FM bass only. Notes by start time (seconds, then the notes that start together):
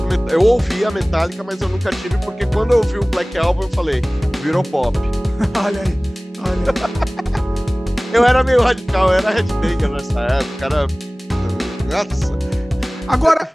Already playing: G#1
0.59 C#2
0.90 D#2
1.01 D#2
1.61 F#2
1.92 B1
2.11 B1
2.41 C2
2.52 C#2
3.01 B1
3.32 G#1
3.43 G#1
3.93 C#2
4.03 B1
4.23 C#2
4.53 C#3
4.83 F1
4.95 F#1
5.44 A1
5.75 C#2
5.85 C#2
6.46 F#1
6.76 A1
6.96 A1
7.26 F1
7.37 F#1
7.86 F#1
8.16 C#2
8.28 C#2
8.88 B1
9.38 F#2
9.49 G#1
10.29 B1
10.59 D#2
10.70 D#2
11.30 F#2
11.61 B1
11.80 B1
12.11 C2
12.22 C#2
12.71 B1
13.02 G#1
13.13 G#1